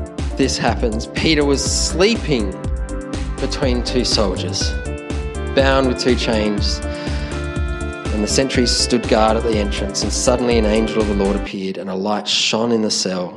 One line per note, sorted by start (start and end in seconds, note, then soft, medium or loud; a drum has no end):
0.00 8.50 D3 medium
0.00 0.64 F3 medium
0.00 0.64 A3 medium
0.00 0.11 D4 medium
0.00 0.11 F4 medium
0.00 0.64 F4 medium
0.00 0.11 A4 medium
0.00 0.11 E5 loud
0.06 closed hi-hat soft
0.18 0.28 D2 medium
0.18 kick loud
0.18 snare loud
0.18 closed hi-hat medium
0.31 0.40 D4 medium
0.31 0.40 F4 medium
0.31 0.40 A4 medium
0.31 0.40 D5 loud
0.31 closed hi-hat soft
0.43 0.52 D2 medium
0.43 0.89 D4 medium
0.43 0.89 E4 medium
0.43 0.89 G4 medium
0.43 0.89 C5 medium
0.43 closed hi-hat medium
0.55 closed hi-hat soft
0.68 0.86 C2 loud
0.68 4.57 G3 medium
0.68 2.62 C4 medium
0.68 2.62 E4 medium
0.68 kick loud
0.68 closed hi-hat medium
0.80 closed hi-hat soft
0.92 1.01 C2 medium
0.92 1.19 D4 loud
0.92 1.19 E4 medium
0.92 1.19 G4 medium
0.92 1.19 C5 loud
0.92 closed hi-hat medium
1.05 closed hi-hat soft
1.17 1.35 C2 medium
1.17 kick loud
1.17 snare loud
1.17 closed hi-hat medium
1.29 closed hi-hat soft
1.41 1.60 C2 medium
1.41 1.88 D4 medium
1.41 1.88 E4 medium
1.41 1.87 G4 medium
1.41 1.88 C5 medium
1.41 closed hi-hat medium
1.54 closed hi-hat soft
1.66 1.84 C2 medium
1.66 kick loud
1.66 closed hi-hat medium
1.78 closed hi-hat soft
1.90 2.00 C2 loud
1.90 2.07 D4 medium
1.90 2.07 E4 medium
1.90 2.07 G4 medium
1.90 2.07 D5 loud
1.90 closed hi-hat medium
2.03 closed hi-hat soft
2.15 2.24 C2 medium
2.15 kick loud
2.15 snare loud
2.15 closed hi-hat medium
2.27 2.37 D4 medium
2.27 2.37 E4 medium
2.27 2.37 G4 medium
2.27 2.37 C5 loud
2.27 closed hi-hat soft
2.40 2.49 C2 medium
2.40 2.86 C4 medium
2.40 2.86 D4 medium
2.40 2.86 G4 medium
2.40 2.86 C5 medium
2.40 closed hi-hat medium
2.52 closed hi-hat soft
2.64 2.83 G1 loud
2.64 4.59 C4 medium
2.64 4.59 G4 medium
2.64 kick loud
2.64 closed hi-hat medium
2.77 closed hi-hat soft
2.89 2.98 G1 medium
2.89 3.16 C4 medium
2.89 3.16 D4 medium
2.89 3.16 G4 medium
2.89 3.16 C5 loud
2.89 closed hi-hat medium
3.01 closed hi-hat soft
3.13 3.32 G1 loud
3.13 kick loud
3.13 snare loud
3.13 closed hi-hat medium
3.26 closed hi-hat soft
3.38 3.57 G1 medium
3.38 3.84 C4 medium
3.38 3.84 D4 medium
3.38 3.84 G4 medium
3.38 3.84 C5 medium
3.38 snare medium
3.38 closed hi-hat medium
3.50 closed hi-hat soft
3.63 3.81 G1 medium
3.63 kick loud
3.63 closed hi-hat medium
3.75 closed hi-hat soft
3.87 4.06 G1 medium
3.87 4.04 C4 medium
3.87 4.04 D4 medium
3.87 4.04 G4 medium
3.87 4.04 D5 loud
3.87 closed hi-hat medium
3.99 closed hi-hat soft
4.12 4.30 G1 medium
4.12 kick loud
4.12 snare loud
4.12 closed hi-hat medium
4.24 4.33 C4 medium
4.24 4.33 D4 medium
4.24 4.33 G4 medium
4.24 4.33 C5 medium
4.24 closed hi-hat soft
4.36 4.55 G2 medium
4.36 4.83 D4 medium
4.36 4.83 F4 medium
4.36 4.83 A4 medium
4.36 4.83 D5 medium
4.36 closed hi-hat medium
4.49 closed hi-hat soft
4.61 4.79 D2 loud
4.61 8.50 F3 medium
4.61 8.50 A3 medium
4.61 6.56 F4 medium
4.61 4.87 B4 loud
4.61 kick loud
4.61 closed hi-hat medium
4.73 closed hi-hat soft
4.85 4.95 D2 medium
4.85 5.12 D4 medium
4.85 5.12 F4 medium
4.85 5.36 A4 loud
4.85 5.12 A4 medium
4.85 5.12 D5 loud
4.85 closed hi-hat medium
4.98 closed hi-hat soft
5.10 5.29 D2 loud
5.10 kick loud
5.10 snare loud
5.10 closed hi-hat medium
5.22 closed hi-hat soft
5.35 5.53 D2 medium
5.35 5.81 D4 medium
5.35 5.81 F4 medium
5.35 5.61 G4 loud
5.35 5.81 A4 medium
5.35 5.81 D5 medium
5.35 closed hi-hat medium
5.47 closed hi-hat soft
5.59 5.78 D2 medium
5.59 6.34 F4 loud
5.59 kick loud
5.59 closed hi-hat medium
5.72 closed hi-hat soft
5.84 5.93 D2 loud
5.84 6.01 D4 medium
5.84 6.01 F4 medium
5.84 6.01 A4 medium
5.84 6.01 E5 loud
5.84 closed hi-hat medium
5.96 closed hi-hat soft
6.08 6.18 D2 medium
6.08 kick loud
6.08 snare loud
6.08 closed hi-hat medium
6.21 6.30 D4 medium
6.21 6.30 F4 medium
6.21 6.30 A4 medium
6.21 6.30 D5 loud
6.21 closed hi-hat soft
6.33 6.42 D2 medium
6.33 6.79 D4 medium
6.33 6.59 E4 medium
6.33 6.79 F4 medium
6.33 6.79 A4 medium
6.33 6.79 D5 medium
6.33 closed hi-hat medium
6.45 closed hi-hat soft
6.57 6.76 D2 loud
6.57 7.33 D4 loud
6.57 8.52 E5 medium
6.57 kick loud
6.57 closed hi-hat medium
6.70 closed hi-hat soft
6.82 6.92 D2 medium
6.82 7.09 D4 loud
6.82 7.09 F4 medium
6.82 7.09 A4 medium
6.82 7.09 D5 loud
6.82 closed hi-hat medium
6.95 closed hi-hat soft
7.07 7.25 D2 loud
7.07 kick loud
7.07 snare loud
7.07 closed hi-hat medium
7.19 closed hi-hat soft
7.31 7.50 D2 medium
7.31 7.78 D4 medium
7.31 8.07 F4 loud
7.31 7.78 F4 medium
7.31 7.78 A4 medium
7.31 7.78 D5 medium
7.31 snare medium
7.31 closed hi-hat medium
7.44 closed hi-hat soft
7.56 7.75 D2 medium
7.56 kick loud
7.56 closed hi-hat medium
7.68 closed hi-hat soft
7.81 7.90 D2 loud
7.81 7.98 D4 medium
7.81 7.98 F4 medium
7.81 7.98 A4 medium
7.81 7.98 E5 loud
7.81 closed hi-hat medium
7.93 closed hi-hat soft
8.05 8.15 D2 medium
8.05 8.31 A4 loud
8.05 kick loud
8.05 snare loud
8.05 closed hi-hat medium
8.18 8.27 D4 medium
8.18 8.27 F4 medium
8.18 8.27 A4 medium
8.18 8.27 D5 loud
8.18 closed hi-hat soft
8.30 8.39 D2 medium
8.30 8.76 D4 medium
8.30 8.76 E4 medium
8.30 8.56 G4 medium
8.30 8.76 G4 medium
8.30 8.76 C5 medium
8.30 closed hi-hat medium
8.42 closed hi-hat soft
8.54 8.73 C2 loud
8.54 11.47 D3 medium
8.54 10.49 G3 medium
8.54 10.49 C4 medium
8.54 10.49 E4 medium
8.54 8.78 B4 loud
8.54 kick loud
8.54 closed hi-hat medium
8.67 closed hi-hat soft
8.79 8.88 C2 medium
8.79 9.06 D4 medium
8.79 9.06 E4 medium
8.79 9.06 G4 medium
8.79 9.30 A4 loud
8.79 9.06 C5 loud
8.79 closed hi-hat medium
8.91 closed hi-hat soft
9.04 9.22 C2 loud
9.04 kick loud
9.04 snare loud
9.04 closed hi-hat medium
9.16 closed hi-hat soft
9.28 9.47 C2 medium
9.28 9.74 D4 medium
9.28 9.74 E4 medium
9.28 9.52 G4 medium
9.28 9.74 G4 medium
9.28 9.74 C5 medium
9.28 closed hi-hat medium
9.40 closed hi-hat soft
9.53 9.71 C2 medium
9.53 9.96 G4 medium
9.53 kick loud
9.53 closed hi-hat medium
9.65 closed hi-hat soft
9.77 9.87 C2 loud
9.77 9.94 D4 medium
9.77 9.94 E4 medium
9.77 9.94 G4 medium
9.77 9.94 D5 loud
9.77 closed hi-hat medium
9.89 closed hi-hat soft
10.02 10.11 C2 medium
10.02 kick loud
10.02 snare loud
10.02 closed hi-hat medium
10.14 10.24 D4 medium
10.14 10.24 E4 medium
10.14 10.24 G4 medium
10.14 10.24 C5 loud
10.14 closed hi-hat soft
10.26 10.36 C2 medium
10.26 10.73 C4 medium
10.26 10.73 D4 medium
10.26 10.73 G4 medium
10.26 10.53 A4 loud
10.26 10.73 C5 medium
10.26 closed hi-hat loud
10.39 closed hi-hat soft
10.51 10.70 G1 loud
10.51 11.47 G3 medium
10.51 11.47 C4 medium
10.51 11.26 G4 loud
10.51 11.47 G4 medium
10.51 kick loud
10.51 closed hi-hat medium
10.63 closed hi-hat soft
10.76 10.85 G1 medium
10.76 11.03 C4 loud
10.76 11.03 D4 medium
10.76 11.03 G4 medium
10.76 11.03 C5 loud
10.76 closed hi-hat medium
10.88 closed hi-hat soft
11.00 11.19 G1 loud
11.00 kick loud
11.00 snare loud
11.00 closed hi-hat medium
11.13 closed hi-hat soft
11.25 11.43 G1 medium
11.25 11.47 C4 medium
11.25 11.47 D4 loud
11.25 11.47 D4 medium
11.25 11.47 G4 medium
11.25 11.47 C5 medium
11.25 snare medium
11.25 closed hi-hat medium
11.37 closed hi-hat soft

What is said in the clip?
this happens, Peter was sleeping between two soldiers, bound with two chains. And the sentries stood guard at the entrance, and suddenly an angel of the Lord appeared, and a light shone in the cell.